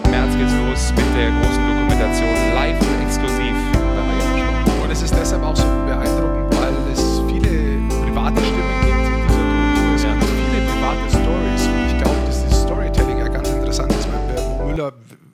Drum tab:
CC |x-------|--------|--------|--------|
HH |-xxxxxxx|xxxxxxxx|xxxxxxxx|xxxxxxxx|
SD |--o---o-|--o---o-|--o---o-|--o---o-|
BD |o--oo---|o--oo---|o--oo---|o--oo---|